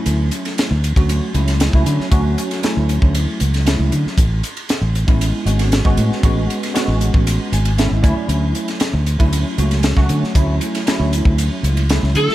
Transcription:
<<
  \new Staff \with { instrumentName = "Lead electric guitar" } { \time 4/4 \key d \lydian \tempo 4 = 116 r1 | r1 | r1 | r1 |
r1 | r2. r8 a'8 | }
  \new Staff \with { instrumentName = "Tine electric piano" } { \time 4/4 \key d \lydian << { r1 | r1 | r1 | r2 r8 gis''8 e''8 d''8 |
r1 | r1 | } \\ { <fis a cis' e'>4~ <fis a cis' e'>16 r8 <fis a cis' fis'>8. <fis a cis' e'>8. <fis a cis' e'>8. | <fis a cis' fis'>4 <fis a cis' e'>4.~ <fis a cis' e'>16 r16 <fis a cis' e'>4 | r4. r16 <gis b cis' e'>8. <gis b cis' fis'>8. <gis b cis' fis'>8. | <gis b cis' fis'>4 <gis b cis' fis'>4.~ <gis b cis' fis'>16 r16 <gis b cis' e'>8 <fis a cis' e'>8~ |
<fis a cis' e'>4~ <fis a cis' e'>16 r8 <fis a cis' e'>8. <fis a cis' fis'>8. <fis a cis' fis'>8. | <fis a cis' e'>4 <fis a cis' e'>4.~ <fis a cis' e'>16 r16 <fis a cis' e'>4 | } >> }
  \new Staff \with { instrumentName = "Fingered electric bass" } { \clef bass \time 4/4 \key d \lydian d,8 r8. d,8 d,8 r16 cis,8. cis,16 d16 r16 | d,8 r8. d,8 d,8 r16 cis,8. cis,16 d16 r16 | a,,8 r8. a,,8 a,,8 r16 gis,,8. gis,,16 a,16 r16 | a,,8 r8. a,,8 a,,8 r16 gis,,8. gis,,16 d,16 r16 |
d,8 r8. d,8 d,8 r16 cis,8. cis,16 d16 r16 | d,8 r8. d,8 d,8 r16 cis,8. cis,16 d16 r16 | }
  \new DrumStaff \with { instrumentName = "Drums" } \drummode { \time 4/4 <hhp cymr>8 <hhp cymr>16 <cymr sn>16 <hhp cymr sn>8 <hhp cymr>16 <bd cymr>16 <hhp cymr>8 <hhp cymr>16 <cymr sn>16 <hhp cymr sn>16 bd16 <hhp cymr>16 sn16 | <hhp bd cymr>8 <hhp cymr>16 <cymr sn>16 <hhp cymr sn>8 <hhp cymr>16 bd16 <hhp cymr>8 <hhp cymr>16 <cymr sn>16 <hhp cymr sn>8 <hhp cymr>16 sn16 | <hhp bd cymr>8 <hhp cymr>16 cymr16 <hhp cymr sn>8 <hhp cymr>16 <bd cymr>16 <hhp cymr>8 <hhp cymr>16 <cymr sn>16 <hhp cymr sn>16 bd16 <hhp cymr>16 sn16 | <hhp bd cymr>8 <hhp cymr>16 <cymr sn>16 <hhp cymr sn>8 <hhp cymr>16 bd16 <hhp cymr>8 <hhp cymr>16 cymr16 <hhp cymr sn>8 <hhp bd cymr>8 |
<hhp cymr>8 <hhp cymr>16 <cymr sn>16 <hhp cymr sn>8 <hhp cymr>16 <bd cymr>16 <hhp cymr>8 <hhp cymr>16 <cymr sn>16 <hhp cymr sn>16 <bd sn>16 <hhp cymr>16 sn16 | <hhp bd cymr>8 <hhp cymr>16 <cymr sn>16 <hhp cymr sn>8 <hhp cymr>16 bd16 <hhp cymr>8 <hhp cymr>16 cymr16 <hhp cymr sn>16 sn16 <hhp cymr>16 sn16 | }
>>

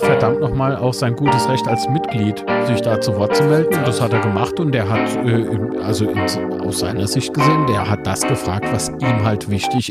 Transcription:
<<
  \new Staff \with { instrumentName = "Clean electric guitar" } { \time 12/8 \key g \minor \tempo 4. = 49 bes'8 r4 bes''8 g''8 f''8 d''8 c''8 bes'8 g'4 r8 | r2. c'''8 fis''2~ fis''16 g''16 | }
  \new Staff \with { instrumentName = "Tonewheel organ" } { \time 12/8 \key g \minor <g d' g' bes'>1. | <c' ees' fis' a'>1. | }
  \new Staff \with { instrumentName = "Clean electric guitar" } { \time 12/8 \key g \minor <g bes d' g'>8 r4 <bes d' g'>8 r4 <g bes d' g'>8 r8 <g bes d' g'>8 <bes d' g'>8 <g bes d' g'>8 r8 | <d c' ees' fis'>8 r4 <c' ees' fis'>8 r4 <d c' ees' fis'>8 r8 <d c' ees' fis'>8 <c' ees' fis'>8 <d c' ees' fis'>8 r8 | }
  \new Staff \with { instrumentName = "Fingered electric bass" } { \clef bass \time 12/8 \key g \minor g,4. a,4. bes,4. g,4. | a,4. fis,4. d,4. ees,4. | }
>>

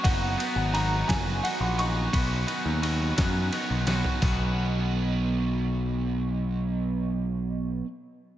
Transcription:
<<
  \new Staff \with { instrumentName = "Upright piano" } { \time 6/8 \key b \major \tempo 4. = 57 fis''4 ais''8 gis''8 fis''8 cis'''8 | b''2 r4 | r2. | r2. | }
  \new Staff \with { instrumentName = "Clean electric guitar" } { \time 6/8 \key b \major <dis b dis' fis'>8 <dis b dis' fis'>8 <dis b dis' fis'>8 <dis b dis' fis'>8 <dis b dis' fis'>8 <dis b dis' fis'>8 | <dis b cis' fis'>8 <dis b cis' fis'>8 <dis b cis' fis'>8 <dis b cis' fis'>8 <dis b cis' fis'>8 <dis b cis' fis'>8 | <dis b cis' fis'>2.~ | <dis b cis' fis'>2. | }
  \new Staff \with { instrumentName = "Overdriven electric guitar" } { \time 6/8 \key b \major <fis b dis' fis'>8 <fis b dis' fis'>8 <fis b dis' fis'>8 <fis b dis' fis'>8 <fis b dis' fis'>8 <fis b dis' fis'>8 | <b, fis b dis' fis'>8 <b, fis b dis' fis'>8 <b, fis b dis' fis'>8 <b, fis b dis' fis'>8 <b, fis b dis' fis'>8 <b, fis b dis' fis'>8 | <b, fis b dis' fis'>2.~ | <b, fis b dis' fis'>2. | }
  \new Staff \with { instrumentName = "Picked electric bass" } { \clef bass \time 6/8 \key b \major fis,,8 r16 gis,,8. fis,,8 r16 ais,,8. | b,,8 r16 dis,8. fis,8 r16 b,,8 r16 | b,,2.~ | b,,2. | }
  \new DrumStaff \with { instrumentName = "Drums" } \drummode { \time 6/8 <bd cymr>8 cymr8 cymr8 <bd cymr sn>8 cymr8 cymr8 | <bd cymr>8 cymr8 cymr8 <bd cymr sn>8 cymr8 <cymr sn>16 tomfh16 | <hho bd tomfh>4. r4. | r4. r4. | }
>>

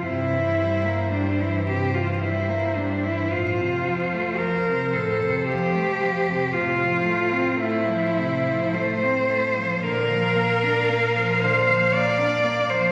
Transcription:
<<
  \new Staff \with { instrumentName = "Cello" } { \time 3/4 \key f \major \tempo 4 = 56 c''2. | c''2. | c''2. | f''2. | }
  \new Staff \with { instrumentName = "Cello" } { \time 3/4 \key f \major e'4 d'16 e'16 g'16 f'16 e'8 d'16 e'16 | f'4 bes'8 a'8 g'4 | f'4 e'4 c''4 | bes'4. c''8 d''8. c''16 | }
  \new Staff \with { instrumentName = "Cello" } { \clef bass \time 3/4 \key f \major c16 e16 g16 bes16 g16 e16 c16 e16 g16 bes16 g16 e16 | a,16 c16 f16 a16 f16 c16 a,16 c16 f16 a16 f16 c16 | c16 f16 a16 c'16 a16 f16 c16 f16 a16 c'16 a16 f16 | d16 f16 bes16 d'16 bes16 f16 d16 f16 bes16 d'16 bes16 f16 | }
  \new Staff \with { instrumentName = "Cello" } { \clef bass \time 3/4 \key f \major g,2. | f,2. | a,2. | bes,2. | }
>>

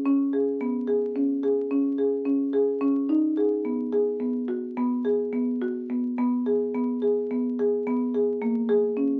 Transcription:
\new Staff \with { instrumentName = "Marimba" } { \time 11/8 \key gis \minor \tempo 4 = 108 cis'8 gis'8 b8 gis'8 cis'8 gis'8 cis'8 gis'8 cis'8 gis'8 cis'8 | dis'8 gis'8 b8 gis'8 b8 fis'8 b8 gis'8 b8 fis'8 b8 | b8 gis'8 b8 gis'8 b8 gis'8 b8 gis'8 ais8 gis'8 cis'8 | }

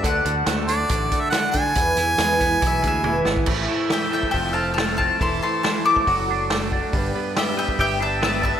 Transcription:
<<
  \new Staff \with { instrumentName = "Mandolin" } { \time 4/4 \key a \minor \tempo 4 = 139 fis''4~ fis''16 r2 r8. | r2 e''8 e''4~ e''16 r16 | r4 <e'' g''>8 <e'' g''>8 <e'' g''>8 <f'' a''>8 <f'' a''>8 <f'' a''>8 | <a'' c'''>8 <a'' c'''>8 <a'' c'''>8 d'''2 r8 |
r4 <e'' g''>8 <e'' g''>8 <e'' g''>8 <e'' a''>8 <e'' a''>8 <e'' a''>8 | }
  \new Staff \with { instrumentName = "Harmonica" } { \time 4/4 \key a \minor r4. d''4~ d''16 e''16 fis''8 gis''8~ | gis''2.~ gis''8 r8 | r1 | r1 |
r1 | }
  \new Staff \with { instrumentName = "Steel-string acoustic guitar" } { \time 4/4 \key a \minor <d a d' fis' a'>8 <d' fis' a'>8 <d a d' fis' a'>8 <d' fis' a'>8 <a d' fis' a'>8 <d' fis' a'>8 <d a d' fis' a'>8 <d' fis' a'>8 | <e b e' gis' b'>8 <e' gis' b'>8 <e b e' gis' b'>8 <e' gis' b'>8 <b e' b'>8 <e' gis' b'>8 <e b e' gis' b'>8 <e' gis' b'>8 | <a, e a c' e' a'>8 <a c' e' a'>8 <a c' e'>8 <a c' e' a'>8 <f a c' f' a'>8 <c' f' a'>8 <a c' f'>8 <c' f' a'>8 | <e a c' e' a'>8 <c' e' a'>8 <a c' e' a'>8 <c' e' a'>8 <fis a d' fis' a'>8 <d' fis' a'>8 <a d' fis' a'>8 <d' fis' a'>8 |
<g d' g' b'>8 <d' g' b'>8 <g d' g' b'>8 <d' g' b'>8 <g d' g' b'>8 <d' g' b'>8 <g d' g' b'>8 <d' g' b'>8 | }
  \new Staff \with { instrumentName = "Clean electric guitar" } { \time 4/4 \key a \minor d8 d8 a8 d'8 d8 a8 d8 d'8 | e,8 e8 gis8 b8 e8 gis8 e8 b8 | a,8 a8 e8 a8 f,8 c'8 a8 c'8 | e8 a8 e8 a8 fis8 d'8 a8 d'8 |
g,8 b8 g8 b8 g'8 d'8 b8 d'8 | }
  \new Staff \with { instrumentName = "Fingered electric bass" } { \clef bass \time 4/4 \key a \minor d,8 d,8 d,4 a,,8 r4 d8 | e,8 e,8 e,4 b,,8 d,8 e,,8 gis,,8 | a,,8 r4. f,,2 | e,,8 r4. fis,,2 |
g,,8 r4. g,,2 | }
  \new DrumStaff \with { instrumentName = "Drums" } \drummode { \time 4/4 <hh bd>8 hh8 <hh sn>8 hh8 <hh bd>8 <hh bd>8 <hh sn>8 <hh bd>8 | <hh bd>8 hh8 <hh sn>8 <hh bd>8 <hh bd>8 <hh bd>8 tommh8 sn16 bd16 | <cymc bd>4 <hho sn>8. bd16 <hho bd>4 <hho sn>8 bd8 | <hho bd>4 <hho sn>8. bd16 <hho bd>4 <hho sn>8 bd8 |
<hho bd>4 <hho sn>8. bd16 <hho bd>4 <hho sn>8 bd8 | }
>>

